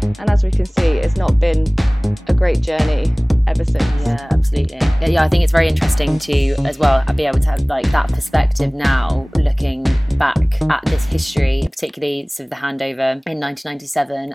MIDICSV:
0, 0, Header, 1, 3, 480
1, 0, Start_track
1, 0, Tempo, 504202
1, 263, Time_signature, 4, 2, 24, 8
1, 11111, End_track
2, 0, Start_track
2, 0, Title_t, "FM bass"
2, 0, Program_c, 0, 39
2, 23, Note_on_c, 0, 44, 105
2, 115, Note_off_c, 0, 44, 0
2, 263, Note_on_c, 0, 32, 100
2, 355, Note_off_c, 0, 32, 0
2, 503, Note_on_c, 0, 32, 101
2, 595, Note_off_c, 0, 32, 0
2, 741, Note_on_c, 0, 32, 109
2, 834, Note_off_c, 0, 32, 0
2, 984, Note_on_c, 0, 32, 95
2, 1076, Note_off_c, 0, 32, 0
2, 1103, Note_on_c, 0, 32, 94
2, 1195, Note_off_c, 0, 32, 0
2, 1223, Note_on_c, 0, 32, 103
2, 1315, Note_off_c, 0, 32, 0
2, 1464, Note_on_c, 0, 32, 97
2, 1556, Note_off_c, 0, 32, 0
2, 1582, Note_on_c, 0, 32, 100
2, 1675, Note_off_c, 0, 32, 0
2, 1701, Note_on_c, 0, 32, 106
2, 1794, Note_off_c, 0, 32, 0
2, 1942, Note_on_c, 0, 44, 108
2, 2035, Note_off_c, 0, 44, 0
2, 2183, Note_on_c, 0, 34, 114
2, 2275, Note_off_c, 0, 34, 0
2, 2423, Note_on_c, 0, 34, 104
2, 2515, Note_off_c, 0, 34, 0
2, 2662, Note_on_c, 0, 34, 106
2, 2755, Note_off_c, 0, 34, 0
2, 2904, Note_on_c, 0, 34, 105
2, 2996, Note_off_c, 0, 34, 0
2, 3024, Note_on_c, 0, 34, 103
2, 3116, Note_off_c, 0, 34, 0
2, 3144, Note_on_c, 0, 34, 103
2, 3236, Note_off_c, 0, 34, 0
2, 3383, Note_on_c, 0, 34, 96
2, 3475, Note_off_c, 0, 34, 0
2, 3502, Note_on_c, 0, 34, 96
2, 3595, Note_off_c, 0, 34, 0
2, 3622, Note_on_c, 0, 34, 112
2, 3714, Note_off_c, 0, 34, 0
2, 3863, Note_on_c, 0, 46, 102
2, 3955, Note_off_c, 0, 46, 0
2, 4103, Note_on_c, 0, 39, 106
2, 4195, Note_off_c, 0, 39, 0
2, 4343, Note_on_c, 0, 39, 102
2, 4436, Note_off_c, 0, 39, 0
2, 4581, Note_on_c, 0, 39, 110
2, 4674, Note_off_c, 0, 39, 0
2, 4821, Note_on_c, 0, 39, 107
2, 4914, Note_off_c, 0, 39, 0
2, 4942, Note_on_c, 0, 39, 100
2, 5035, Note_off_c, 0, 39, 0
2, 5064, Note_on_c, 0, 39, 109
2, 5156, Note_off_c, 0, 39, 0
2, 5303, Note_on_c, 0, 39, 101
2, 5395, Note_off_c, 0, 39, 0
2, 5423, Note_on_c, 0, 39, 101
2, 5515, Note_off_c, 0, 39, 0
2, 5541, Note_on_c, 0, 39, 106
2, 5634, Note_off_c, 0, 39, 0
2, 5783, Note_on_c, 0, 51, 104
2, 5876, Note_off_c, 0, 51, 0
2, 6023, Note_on_c, 0, 37, 107
2, 6115, Note_off_c, 0, 37, 0
2, 6264, Note_on_c, 0, 49, 94
2, 6356, Note_off_c, 0, 49, 0
2, 6501, Note_on_c, 0, 37, 97
2, 6594, Note_off_c, 0, 37, 0
2, 6743, Note_on_c, 0, 37, 106
2, 6835, Note_off_c, 0, 37, 0
2, 6984, Note_on_c, 0, 37, 106
2, 7076, Note_off_c, 0, 37, 0
2, 7222, Note_on_c, 0, 37, 96
2, 7314, Note_off_c, 0, 37, 0
2, 7461, Note_on_c, 0, 37, 108
2, 7554, Note_off_c, 0, 37, 0
2, 7702, Note_on_c, 0, 35, 92
2, 7795, Note_off_c, 0, 35, 0
2, 7943, Note_on_c, 0, 37, 106
2, 8035, Note_off_c, 0, 37, 0
2, 8183, Note_on_c, 0, 49, 98
2, 8275, Note_off_c, 0, 49, 0
2, 8421, Note_on_c, 0, 37, 101
2, 8514, Note_off_c, 0, 37, 0
2, 8663, Note_on_c, 0, 37, 98
2, 8755, Note_off_c, 0, 37, 0
2, 8903, Note_on_c, 0, 37, 108
2, 8995, Note_off_c, 0, 37, 0
2, 9142, Note_on_c, 0, 37, 95
2, 9235, Note_off_c, 0, 37, 0
2, 9381, Note_on_c, 0, 37, 104
2, 9474, Note_off_c, 0, 37, 0
2, 9622, Note_on_c, 0, 37, 100
2, 9715, Note_off_c, 0, 37, 0
2, 9862, Note_on_c, 0, 39, 99
2, 9954, Note_off_c, 0, 39, 0
2, 10102, Note_on_c, 0, 51, 108
2, 10194, Note_off_c, 0, 51, 0
2, 10340, Note_on_c, 0, 39, 110
2, 10434, Note_off_c, 0, 39, 0
2, 10582, Note_on_c, 0, 39, 100
2, 10674, Note_off_c, 0, 39, 0
2, 10823, Note_on_c, 0, 39, 102
2, 10915, Note_off_c, 0, 39, 0
2, 11061, Note_on_c, 0, 39, 106
2, 11111, Note_off_c, 0, 39, 0
2, 11111, End_track
3, 0, Start_track
3, 0, Title_t, "Drums"
3, 20, Note_on_c, 9, 42, 79
3, 115, Note_off_c, 9, 42, 0
3, 142, Note_on_c, 9, 42, 63
3, 237, Note_off_c, 9, 42, 0
3, 263, Note_on_c, 9, 36, 116
3, 264, Note_on_c, 9, 42, 66
3, 358, Note_off_c, 9, 36, 0
3, 359, Note_off_c, 9, 42, 0
3, 503, Note_on_c, 9, 42, 74
3, 599, Note_off_c, 9, 42, 0
3, 623, Note_on_c, 9, 42, 57
3, 719, Note_off_c, 9, 42, 0
3, 741, Note_on_c, 9, 36, 116
3, 742, Note_on_c, 9, 42, 84
3, 743, Note_on_c, 9, 38, 123
3, 743, Note_on_c, 9, 39, 109
3, 836, Note_off_c, 9, 36, 0
3, 837, Note_off_c, 9, 42, 0
3, 838, Note_off_c, 9, 38, 0
3, 838, Note_off_c, 9, 39, 0
3, 982, Note_on_c, 9, 42, 71
3, 1077, Note_off_c, 9, 42, 0
3, 1102, Note_on_c, 9, 42, 50
3, 1197, Note_off_c, 9, 42, 0
3, 1222, Note_on_c, 9, 42, 88
3, 1224, Note_on_c, 9, 36, 118
3, 1317, Note_off_c, 9, 42, 0
3, 1319, Note_off_c, 9, 36, 0
3, 1462, Note_on_c, 9, 42, 73
3, 1558, Note_off_c, 9, 42, 0
3, 1582, Note_on_c, 9, 42, 57
3, 1677, Note_off_c, 9, 42, 0
3, 1701, Note_on_c, 9, 36, 118
3, 1702, Note_on_c, 9, 38, 120
3, 1702, Note_on_c, 9, 39, 97
3, 1702, Note_on_c, 9, 42, 67
3, 1796, Note_off_c, 9, 36, 0
3, 1797, Note_off_c, 9, 38, 0
3, 1797, Note_off_c, 9, 39, 0
3, 1798, Note_off_c, 9, 42, 0
3, 1940, Note_on_c, 9, 42, 77
3, 2036, Note_off_c, 9, 42, 0
3, 2063, Note_on_c, 9, 42, 61
3, 2158, Note_off_c, 9, 42, 0
3, 2183, Note_on_c, 9, 36, 113
3, 2184, Note_on_c, 9, 42, 69
3, 2278, Note_off_c, 9, 36, 0
3, 2280, Note_off_c, 9, 42, 0
3, 2425, Note_on_c, 9, 42, 77
3, 2520, Note_off_c, 9, 42, 0
3, 2544, Note_on_c, 9, 42, 58
3, 2640, Note_off_c, 9, 42, 0
3, 2661, Note_on_c, 9, 36, 114
3, 2662, Note_on_c, 9, 42, 84
3, 2663, Note_on_c, 9, 38, 125
3, 2663, Note_on_c, 9, 39, 106
3, 2757, Note_off_c, 9, 36, 0
3, 2757, Note_off_c, 9, 42, 0
3, 2759, Note_off_c, 9, 38, 0
3, 2759, Note_off_c, 9, 39, 0
3, 2903, Note_on_c, 9, 42, 67
3, 2998, Note_off_c, 9, 42, 0
3, 3023, Note_on_c, 9, 42, 50
3, 3118, Note_off_c, 9, 42, 0
3, 3143, Note_on_c, 9, 42, 86
3, 3144, Note_on_c, 9, 36, 117
3, 3238, Note_off_c, 9, 42, 0
3, 3239, Note_off_c, 9, 36, 0
3, 3383, Note_on_c, 9, 42, 74
3, 3478, Note_off_c, 9, 42, 0
3, 3503, Note_on_c, 9, 42, 55
3, 3598, Note_off_c, 9, 42, 0
3, 3622, Note_on_c, 9, 36, 114
3, 3622, Note_on_c, 9, 38, 120
3, 3622, Note_on_c, 9, 39, 97
3, 3623, Note_on_c, 9, 42, 70
3, 3717, Note_off_c, 9, 36, 0
3, 3717, Note_off_c, 9, 38, 0
3, 3717, Note_off_c, 9, 39, 0
3, 3718, Note_off_c, 9, 42, 0
3, 3860, Note_on_c, 9, 42, 77
3, 3955, Note_off_c, 9, 42, 0
3, 3983, Note_on_c, 9, 42, 62
3, 4078, Note_off_c, 9, 42, 0
3, 4103, Note_on_c, 9, 36, 111
3, 4103, Note_on_c, 9, 42, 66
3, 4198, Note_off_c, 9, 36, 0
3, 4198, Note_off_c, 9, 42, 0
3, 4343, Note_on_c, 9, 42, 73
3, 4438, Note_off_c, 9, 42, 0
3, 4464, Note_on_c, 9, 42, 57
3, 4559, Note_off_c, 9, 42, 0
3, 4581, Note_on_c, 9, 36, 113
3, 4582, Note_on_c, 9, 42, 83
3, 4583, Note_on_c, 9, 38, 122
3, 4583, Note_on_c, 9, 39, 112
3, 4676, Note_off_c, 9, 36, 0
3, 4677, Note_off_c, 9, 42, 0
3, 4678, Note_off_c, 9, 38, 0
3, 4678, Note_off_c, 9, 39, 0
3, 4823, Note_on_c, 9, 42, 71
3, 4918, Note_off_c, 9, 42, 0
3, 4942, Note_on_c, 9, 42, 50
3, 5038, Note_off_c, 9, 42, 0
3, 5062, Note_on_c, 9, 42, 86
3, 5064, Note_on_c, 9, 36, 117
3, 5157, Note_off_c, 9, 42, 0
3, 5159, Note_off_c, 9, 36, 0
3, 5303, Note_on_c, 9, 42, 70
3, 5398, Note_off_c, 9, 42, 0
3, 5423, Note_on_c, 9, 42, 56
3, 5518, Note_off_c, 9, 42, 0
3, 5541, Note_on_c, 9, 36, 112
3, 5543, Note_on_c, 9, 38, 117
3, 5543, Note_on_c, 9, 39, 96
3, 5543, Note_on_c, 9, 42, 69
3, 5637, Note_off_c, 9, 36, 0
3, 5638, Note_off_c, 9, 38, 0
3, 5638, Note_off_c, 9, 39, 0
3, 5639, Note_off_c, 9, 42, 0
3, 5780, Note_on_c, 9, 46, 77
3, 5875, Note_off_c, 9, 46, 0
3, 5901, Note_on_c, 9, 42, 62
3, 5997, Note_off_c, 9, 42, 0
3, 6022, Note_on_c, 9, 36, 106
3, 6022, Note_on_c, 9, 42, 64
3, 6022, Note_on_c, 9, 49, 86
3, 6117, Note_off_c, 9, 42, 0
3, 6117, Note_off_c, 9, 49, 0
3, 6118, Note_off_c, 9, 36, 0
3, 6263, Note_on_c, 9, 42, 70
3, 6358, Note_off_c, 9, 42, 0
3, 6501, Note_on_c, 9, 36, 112
3, 6501, Note_on_c, 9, 42, 77
3, 6502, Note_on_c, 9, 38, 118
3, 6596, Note_off_c, 9, 36, 0
3, 6596, Note_off_c, 9, 42, 0
3, 6597, Note_off_c, 9, 38, 0
3, 6742, Note_on_c, 9, 42, 66
3, 6837, Note_off_c, 9, 42, 0
3, 6981, Note_on_c, 9, 42, 83
3, 6984, Note_on_c, 9, 36, 112
3, 7077, Note_off_c, 9, 42, 0
3, 7079, Note_off_c, 9, 36, 0
3, 7222, Note_on_c, 9, 42, 70
3, 7318, Note_off_c, 9, 42, 0
3, 7461, Note_on_c, 9, 36, 114
3, 7461, Note_on_c, 9, 38, 112
3, 7462, Note_on_c, 9, 42, 68
3, 7556, Note_off_c, 9, 36, 0
3, 7556, Note_off_c, 9, 38, 0
3, 7557, Note_off_c, 9, 42, 0
3, 7700, Note_on_c, 9, 42, 72
3, 7795, Note_off_c, 9, 42, 0
3, 7943, Note_on_c, 9, 36, 106
3, 7943, Note_on_c, 9, 42, 62
3, 8038, Note_off_c, 9, 36, 0
3, 8038, Note_off_c, 9, 42, 0
3, 8183, Note_on_c, 9, 42, 70
3, 8279, Note_off_c, 9, 42, 0
3, 8421, Note_on_c, 9, 36, 111
3, 8422, Note_on_c, 9, 42, 78
3, 8423, Note_on_c, 9, 38, 120
3, 8516, Note_off_c, 9, 36, 0
3, 8517, Note_off_c, 9, 42, 0
3, 8518, Note_off_c, 9, 38, 0
3, 8661, Note_on_c, 9, 42, 66
3, 8756, Note_off_c, 9, 42, 0
3, 8901, Note_on_c, 9, 42, 81
3, 8903, Note_on_c, 9, 36, 112
3, 8996, Note_off_c, 9, 42, 0
3, 8998, Note_off_c, 9, 36, 0
3, 9142, Note_on_c, 9, 42, 70
3, 9237, Note_off_c, 9, 42, 0
3, 9381, Note_on_c, 9, 36, 109
3, 9382, Note_on_c, 9, 38, 111
3, 9383, Note_on_c, 9, 42, 66
3, 9476, Note_off_c, 9, 36, 0
3, 9477, Note_off_c, 9, 38, 0
3, 9478, Note_off_c, 9, 42, 0
3, 9620, Note_on_c, 9, 42, 72
3, 9715, Note_off_c, 9, 42, 0
3, 9862, Note_on_c, 9, 36, 105
3, 9863, Note_on_c, 9, 42, 64
3, 9957, Note_off_c, 9, 36, 0
3, 9958, Note_off_c, 9, 42, 0
3, 10104, Note_on_c, 9, 42, 72
3, 10199, Note_off_c, 9, 42, 0
3, 10341, Note_on_c, 9, 36, 109
3, 10342, Note_on_c, 9, 42, 75
3, 10343, Note_on_c, 9, 38, 114
3, 10436, Note_off_c, 9, 36, 0
3, 10437, Note_off_c, 9, 42, 0
3, 10438, Note_off_c, 9, 38, 0
3, 10582, Note_on_c, 9, 42, 68
3, 10677, Note_off_c, 9, 42, 0
3, 10822, Note_on_c, 9, 42, 83
3, 10823, Note_on_c, 9, 36, 111
3, 10917, Note_off_c, 9, 42, 0
3, 10918, Note_off_c, 9, 36, 0
3, 11063, Note_on_c, 9, 42, 68
3, 11111, Note_off_c, 9, 42, 0
3, 11111, End_track
0, 0, End_of_file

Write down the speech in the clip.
And as we can see, it's not been a great journey ever since. Yeah, absolutely. Yeah, yeah, I think it's very interesting to as well be able to have like that perspective now, looking back at this history, particularly sort of the handover in 1997